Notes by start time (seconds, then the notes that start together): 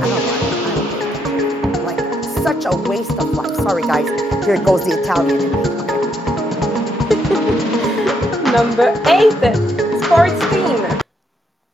0.03 A#3 C#4 G#4 A#4, downlifter, muted conga, shaker
0.17 G#4
0.28 A#4, muted conga, shaker
0.41 C#4 G#4 A#4, high conga, low conga, shaker
0.51 F4, muted conga, shaker
0.66 G#3, shaker
0.76 C#4 G#4 A#4, high conga, shaker
0.90 muted conga, shaker
1.01 G#4, shaker
1.15 muted conga, shaker
1.25 C#4 G#4 A#4, high conga, shaker
1.38 G#4, muted conga, shaker
1.50 shaker
1.63 G#3 C#4 G#4 A#4, low conga
1.74 F4, muted conga, high conga, shaker
1.88 shaker
1.98 C#4 G#4 A#4, muted conga, shaker
2.12 A#3, shaker
2.23 muted conga, shaker
2.36 A#3 C#4 G#4 A#4, high conga, low conga, shaker
2.47 D#4, muted conga, shaker
2.61 shaker
2.71 G#3 C#4 G#4 A#4, high conga, shaker
2.85 A#3, muted conga, shaker
2.96 shaker
3.10 A#3, muted conga, high conga, shaker
3.20 C#4 D#4 G#4 A#4, high conga, shaker
3.33 muted conga, high conga, shaker
3.44 D#4, shaker
3.58 A#3 C#4 G#4 A#4, low conga
3.68 muted conga, shaker
3.83 A#3, shaker
3.93 A#3 C#4 G#4 A#4, riser, muted conga, shaker
4.07 G#4, high bongo
4.18 A#4, muted conga, shaker
4.31 C#4 G#4 A#4, high conga, low conga, shaker
4.42 F4, muted conga, shaker
4.56 G#3, high bongo, low bongo, shaker
4.66 C#4 G#4 A#4, high conga, shaker
4.81 muted conga, shaker
4.91 G#4, shaker
5.05 muted conga, shaker
5.15 C#4 G#4 A#4, high bongo, high conga, shaker
5.29 G#4, muted conga, shaker
5.39 low bongo, shaker
5.53 G#3 C#4 G#4 A#4, low conga
5.64 F4, muted conga, high conga, shaker
5.79 low bongo, shaker
5.88 C#4 G#4 A#4, muted conga, shaker
6.02 A#3, high bongo, shaker
6.13 muted conga, shaker
6.27 A#3 C#4 G#4 A#4, high conga, low conga, shaker
6.37 D#4, muted conga, shaker
6.51 high bongo, low bongo, shaker
6.62 G#3 C#4 G#4 A#4, high conga, shaker
6.75 A#3, muted conga, shaker
6.87 shaker
7.00 A#3, muted conga, high conga, shaker
7.10 D#4, high conga, shaker
7.25 low bongo, muted conga, high conga, shaker
7.35 C#4 D#4 G#4 A#4, shaker
7.49 A#3, low conga
7.58 low bongo, muted conga, shaker
7.73 A#3, shaker
7.84 A#3 C#4 G#4 A#4, riser, muted conga, shaker
7.98 G#4, high bongo
8.08 A#4, clap, muted conga, shaker
8.21 C#4 G#4 A#4, high conga, low conga, shaker
8.32 F4, muted conga, shaker
8.46 G#3, clap, high bongo, low bongo, shaker
8.57 C#4 G#4 A#4, high conga, shaker
8.71 muted conga, shaker
8.81 G#4, shaker
8.95 low bongo, muted conga, shaker
9.04 C#4 G#4 A#4, clap, high conga, shaker
9.19 G#4, muted conga, shaker
9.30 low bongo, shaker
9.43 G#3 C#4 G#4 A#4, low conga
9.54 F4, mid tom, muted conga, high conga, shaker
9.69 shaker
9.79 C#4 G#4 A#4, muted conga, shaker
9.92 A#3, high bongo
10.02 clap, muted conga, shaker
10.17 A#3 C#4 G#4 A#4, mid tom, high conga, low conga, shaker
10.27 D#4, muted conga, shaker
10.41 clap, high bongo, low bongo, shaker
10.51 G#3 C#4 G#4 A#4, high conga, shaker
10.66 A#3, muted conga, shaker
10.76 low bongo, shaker
10.90 A#3, muted conga, high conga, shaker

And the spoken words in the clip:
I don't know. I don't I don't pay attention anymore. Like such a waste of life. Sorry guys. Here goes the Italian in me. Okay. Number 8, sports team.